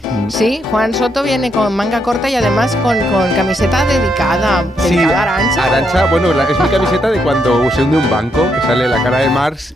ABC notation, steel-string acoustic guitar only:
X:1
M:4/4
L:1/8
Q:"Swing" 1/4=203
K:Am
V:1 name="Steel-string acoustic guitar"
[A,,E,G,CEA] z [A,,E,G,CEA] z [G,,D,F,B,DG] z [G,,D,F,B,DG] z | [C,E,G,CEA] z [C,E,G,CEA] z [E,B,D^G] z [E,B,DG] z | [E,G,CEA] z [E,G,CEA] z [E,G,CEA] z [E,G,CEA] z | [F,CDA] z [F,CDA] z [F,CDA] z [F,CDA] z |
[D,F,CDA] z [D,F,CDA] z [D,F,CDA] z [D,F,CDA] z | [E,B,D^G] z [E,B,DG] z [E,B,DG] z [E,B,DG] z | [E,G,CEA] z [E,G,CEA] z [E,G,CEA] z [E,G,CEA] z | [D,A,C^FA] z [D,A,CFA] z [D,A,CFA] z [D,A,CFA] z |]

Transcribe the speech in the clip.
Mm. Sí, Juan Soto viene con manga corta y además con, con camiseta dedicada, dedicada a Arancha. Arancha, bueno, es mi camiseta de cuando se hunde un banco, que sale la cara de Marx